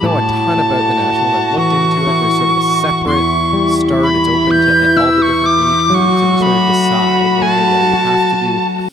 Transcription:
<<
  \new Staff \with { instrumentName = "Tin whistle" } { \time 6/8 \key a \mixolydian \tempo 4. = 40 a''4. cis'''4. | cis'''8. r16 b''8 g'''8 e'''16 cis'''16 d'''8 | cis'''8 b''4 a''4~ a''16 r16 | }
  \new Staff \with { instrumentName = "Cello" } { \time 6/8 \key a \mixolydian fis'2. | e'2. | fis'2. | }
  \new Staff \with { instrumentName = "Nylon-string guitar" } { \clef bass \time 6/8 \key a \mixolydian a,8 a4 e8 e'4 | e,8 g4 e8 e'4 | fis8 a4 a8 fis'4 | }
>>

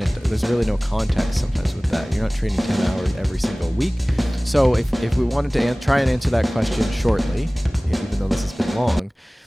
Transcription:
<<
  \new Staff \with { instrumentName = "808-style bass" } { \clef bass \time 4/4 \key f \dorian \tempo 4 = 160 f,,16 r8 c,16 r8 f,,4 f,,4. | f,,16 r8 c,16 r8 f,,4 c,16 r4 r16 | bes,,16 r8 f,,16 r8 bes,,4 bes,,4. | bes,,16 r8 f,,16 r8 bes,,4 f,,16 r4 r16 |
g,,16 r8 d,16 r8 g,,4 g,,4. | g,,16 r8 d,16 r8 g,,4 r4 d,16 r16 | }
  \new DrumStaff \with { instrumentName = "Drums" } \drummode { \time 4/4 <hh bd>8 <hh bd>16 hh16 <hh sn>8 hh8 hh8 hh16 bd16 <hh sn>8 <hh bd>8 | <hh bd>16 <hh bd>8 <hh bd>16 <hh sn>8 <hh bd>8 hh8 hho16 sn16 <hh sn>32 <hh sn>32 <hh sn>32 <hh sn>32 <hh bd>16 sn16 | <hh bd>8 <hh bd>16 hh16 <hh sn>8 hh8 hh8 hh16 bd16 <hh sn>8 hh16 hh16 | hh16 bd16 <hh bd>8 <hh sn>8 <hh bd>8 hh8 hho16 sn16 hh8 <hh bd>16 sn16 |
<hh bd>8 <hh bd>16 hh16 <hh sn>8 <hh sn>16 <hh sn>16 <hh sn>8 hh16 bd16 <hh sn>8 hh16 hh16 | hh16 bd16 <hh bd>8 <hh sn>8 hh8 <hh sn>16 hh16 hho16 sn16 <hh sn>8 <hh sn>8 | }
>>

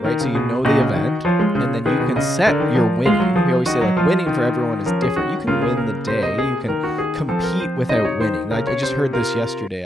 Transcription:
<<
  \new Staff \with { instrumentName = "Grand piano" } { \time 4/4 \key ees \minor \tempo 4 = 99 << { bes'4 ees''4 des''4 ces''8 ees''8 | d''4 f''4 ees''2 | bes'16 aes'16 ges'8 f'16 aes'16 bes'8 c''16 ees''16 aes'8 bes'16 ges'16 aes'8 | a'16 bes'16 c''8 ees''16 des''16 c''8 bes'16 des''16 c''8 bes'4 | } \\ { r8 aes'8 ges'4 f'4 aes'4 | bes'4 f'8 aes'8 ges'8 f'4. | des'4 bes2. | c'4 ees'4 des'4 f'4 | } >> }
  \new Staff \with { instrumentName = "Grand piano" } { \clef bass \time 4/4 \key ees \minor ees16 des16 ces8 bes,16 des16 ees8 f16 aes16 des8 ees16 ces16 des8 | d16 ees16 f8 aes16 ges16 f8 ees16 ges16 f8 ees4 | f8 ees8 des4 c4 ees4 | f4 c8 ees8 des8 c4. | }
>>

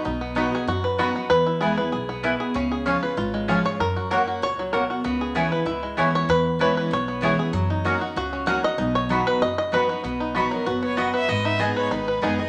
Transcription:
<<
  \new Staff \with { instrumentName = "Fiddle" } { \time 4/4 \key b \major \tempo 4 = 192 r1 | r1 | r1 | r1 |
r1 | r1 | r1 | r1 |
r4. ais'8 b'8 cis''8 dis''8 e''8 | dis''8 e''8 dis''8 cis''8 b'4. dis''8 | }
  \new Staff \with { instrumentName = "Mandolin" } { \time 4/4 \key b \major r4 <b fis' dis'' b''>8 r4. <b fis' dis'' b''>8 r8 | r4 <b e' b' gis''>8 r4. <b e' b' gis''>8 r8 | r4 <cis' eis' cis'' gis''>8 r4. <cis' eis' cis'' gis''>8 r8 | r4 <ais fis' cis'' fis''>8 r4. <ais fis' cis'' fis''>8 r8 |
r4 <b e' cis'' gis''>8 r4. <b e' cis'' gis''>8 r8 | r4 <b e' cis'' gis''>8 r4. <b e' cis'' gis''>8 r8 | r4 <cis' fis' dis'' ais''>8 r4. <cis' fis' dis'' ais''>8 r8 | r4 <b fis' dis'' b''>8 r4. <b fis' dis'' b''>8 r8 |
r4 <b fis' dis'' b''>8 r4. <b fis' dis'' b''>8 r8 | r4 <b gis' dis'' gis''>8 r4. <b gis' dis'' gis''>8 r8 | }
  \new Staff \with { instrumentName = "Five-string banjo" } { \time 4/4 \key b \major << { r4. gis'8 fis'4 fis'4 | b'4 gis'4. r4. | r2. r8 cis''8 | ais'4 ais'4 cis''4 ais'4~ |
ais'8 r2. cis''8 | b'4 b'4 cis''4 gis'4~ | gis'8 r4. fis'4 fis''8 dis''8~ | dis''8 cis''8 r8 b'8 dis''8 dis''8 b'4 |
r1 | r1 | } \\ { dis'8 b8 dis'4. b'4 b8 | r8 e'4 b'8 gis'8 b8 e'8 gis'8 | cis'8 gis'8 cis'8 b'8 eis'8 gis8 gis'4 | r8 fis'4 fis'4 fis4 fis'8 |
b8 gis'8 b8 b'8 e'8 gis8 gis'4 | r4. b'4 b4 gis'8 | fis8 dis'8 fis'8 fis'4 cis'4. | dis'4 dis'4. r4 b8 |
b8 dis'8 fis'8 fis8 fis'8 b8 fis'8 b'8 | b8 dis'8 gis'8 b'8 dis'8 b'8 dis'8 gis'8 | } >> }
  \new Staff \with { instrumentName = "Steel-string acoustic guitar" } { \time 4/4 \key b \major << { r4 <fis b dis' fis'>8 <dis' fis'>8 r4 <fis b dis' fis'>8 <dis' fis'>8 | r4 <e gis b e'>8 <b e'>8 r2 | r4 <eis gis cis' eis'>8 <cis' eis'>8 r4 <eis gis cis' eis'>8 <cis' eis'>8 | r4 <fis ais cis' fis'>4 r2 |
r4 <e b cis' e'>8 <cis' e'>8 r4 <e b cis' e'>4 | r4 <e gis cis' e'>4 r4 <e gis cis' e'>8 <cis' e'>8 | r4 <fis ais dis' fis'>8 <dis' fis'>8 r4 <fis ais dis' fis'>8 <dis' fis'>8 | r4 <fis b dis' fis'>4 r4 <fis b dis' fis'>8 <dis' fis'>8 |
r4 <fis b dis' fis'>8 <dis' fis'>8 r2 | r4 <gis b dis' gis'>4 r4 <gis b dis' gis'>8 <dis' gis'>8 | } \\ { b,2 fis,2 | e,2 ais,4 b,4 | cis2 gis,2 | fis,2 ais,4 b,4 |
cis2 gis,2 | e,2 b,2 | fis2 cis2 | b,2 fis,2 |
b,2 b,4 fis,4 | gis,2 dis2 | } >> }
  \new Staff \with { instrumentName = "Upright bass" } { \clef bass \time 4/4 \key b \major b,,2 fis,2 | e,2 b,,2 | cis,2 gis,,2 | fis,2 cis,2 |
cis,2 cis,4 dis,4 | e,2 b,,2 | fis,2 cis,2 | b,,2 fis,,2 |
b,,2 fis,,2 | gis,,2 gis,,4 fis,,4 | }
>>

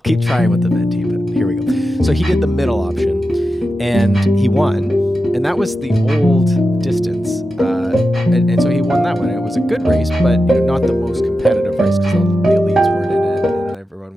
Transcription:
\new Staff \with { instrumentName = "Felt piano" } { \time 6/8 \key bes \major \tempo 4. = 61 << { r2. | r2. | r2. | r2 r8 bes'8 |
c''4 d''8 f''4. | ees''4 c''8 bes'4 c''8 | d''4 ees''8 g''4 bes'8 | } \\ { bes,8 f8 d'8 f'8 d'8 c'8 | ees,8 g8 f'8 g'8 f'8 bes8 | g,8 g8 f'8 g'8 f'8 bes8 | a,8 f8 ees'8 f'8 ees'8 c'8 |
bes,8 f8 d'8 f'8 d'8 c'8 | ees,8 f8 g'8 f'8 g'8 bes8 | g,8 f8 g'8 f'8 g'8 bes8 | } >> }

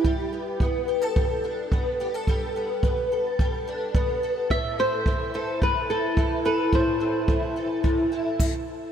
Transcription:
<<
  \new Staff \with { instrumentName = "Nylon-string guitar" } { \time 4/4 \key g \major \tempo 4 = 108 r1 | r1 | e''8 c''4 c''8 b'8 a'4 b'8 | c''2. r4 | }
  \new Staff \with { instrumentName = "Twelve-string acoustic guitar" } { \time 4/4 \key g \major g8 b8 b8 g'16 a'16 g8 d'8 b8 g'16 a'16 | g8 b8 b8 a'8 g8 d'8 b8 a'8 | a,8 c'8 e8 a'8 a,8 e'8 e8 a'8 | a,8 c'8 e8 a'8 a,8 e'8 r4 | }
  \new DrumStaff \with { instrumentName = "Drums" } \drummode { \time 4/4 bd4 bd4 bd4 bd4 | bd4 bd4 bd4 bd4 | bd4 bd4 bd4 bd4 | bd4 bd4 bd4 <cymc bd>4 | }
>>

